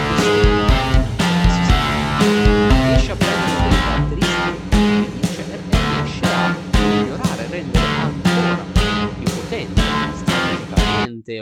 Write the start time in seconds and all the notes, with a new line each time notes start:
Already playing: D2 D3
0.18 G#2 G#3, snare, open hi-hat
0.44 kick
0.68 C3 C4, kick, open hi-hat
0.94 kick
1.19 F2 F3, snare, open hi-hat
1.44 kick
1.69 D2 D3, kick, open hi-hat
2.19 G#2 G#3, snare, open hi-hat
2.45 kick
2.70 C3 C4, kick, open hi-hat
2.96 kick
3.21 F2 F3, snare, open hi-hat
3.46 snare
3.59 floor tom
3.71 D2 D3, kick, snare, open hi-hat
3.98 D2
4.21 F2 F3, snare, open hi-hat
4.48 muted overdriven electric guitar stroke
4.72 G#2 G#3, kick, snare, open hi-hat
5.23 snare, open hi-hat
5.72 D2 D3, kick, snare, open hi-hat
5.99 D2
6.23 F2 F3, snare, open hi-hat
6.49 muted overdriven electric guitar stroke
6.73 G#2 G#3, kick, snare, open hi-hat
7.24 snare, open hi-hat
7.74 D2 D3, kick, snare, open hi-hat
8.02 D2
8.25 F2 F3, snare, open hi-hat
8.52 muted overdriven electric guitar stroke
8.76 G#2 G#3, kick, snare, open hi-hat
9.26 snare, open hi-hat
9.77 D2 D3, kick, snare, open hi-hat
10.03 D2
10.27 F2 F3, snare, open hi-hat
10.54 muted overdriven electric guitar stroke
10.76 G#2 G#3, kick, snare, open hi-hat